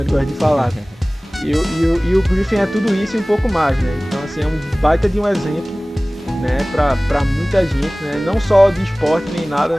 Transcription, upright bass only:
Already playing: C#2
1.33 E2
1.95 A1
2.26 B1
3.49 E2
3.80 F#2
4.73 A1
6.28 B1
6.90 F#1
7.20 G#1
8.45 G1
8.75 A1

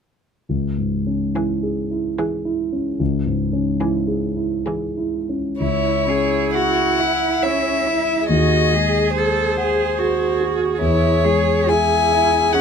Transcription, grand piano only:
0.49 C#2
0.78 G#2
1.07 C#4
1.35 E4
1.63 G#4
1.91 E4
2.18 G#4
2.45 E4
2.73 C#4
2.99 C#2
3.26 G#2
3.53 C#4
3.80 E4
4.07 G#4
4.36 E4
4.66 G#4
4.97 E4
5.29 C#4
5.60 C#2
6.07 C#4
6.54 G#4
6.99 E5
7.43 C#5
7.86 E4
8.29 D#2
8.73 G#3
9.16 G#4
9.57 F#5
9.99 G#4
10.40 F#4
10.81 E2
11.24 G#3
11.69 G#4
12.12 E5
12.54 G#4

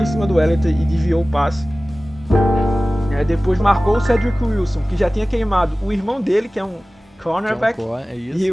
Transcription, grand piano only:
Already playing: G3 A#3 C4 F4 G4 A4 A#4 D5 F5
2.30 G2 G3 A#3 F4 A4
2.35 G5
3.60 C5
3.67 F5
3.76 A5
3.85 C6
3.95 F6
4.05 A6
4.17 C7

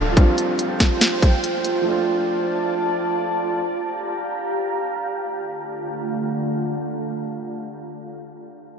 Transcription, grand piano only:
Already playing: F3 A3 D4 F4
0.12 F3 G3
0.18 C4 F4
1.82 F3 A3
1.88 D4 F4

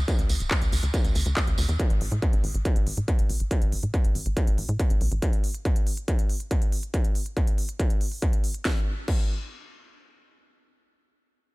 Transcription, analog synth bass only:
0.19 D2
0.29 D2
0.40 D1
0.61 D2
0.72 D2
0.83 D2
1.04 D2
1.15 D2
1.26 D2
1.47 D2
1.58 D2
1.69 E2
1.90 A1
2.01 A1
2.12 A2
2.33 A1
2.44 A1
2.54 A1
2.76 A1
2.87 A1
2.97 A2
3.19 A1
3.29 B1
3.40 A1
3.62 A1
3.72 A1
3.83 A2
4.04 A1
4.15 A1
4.26 A1
4.47 A1
4.58 A1
4.69 A2
4.90 A1
5.01 B1
5.12 A1

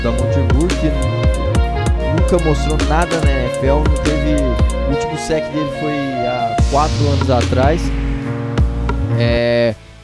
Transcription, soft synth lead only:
Already playing: C#5
0.71 D#5
1.34 C#5
1.55 F5
1.97 D#5
2.18 C#5
2.81 D#5
3.02 F5
3.23 C#5
4.07 D#5
4.69 C#5
4.90 F5
5.33 D#5
5.53 C#5
5.75 F5
6.16 D#5
6.37 F5

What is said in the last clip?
da Montrebourg, que nunca mostrou nada na NFL, não teve. O último sec dele foi há quatro anos atrás. É,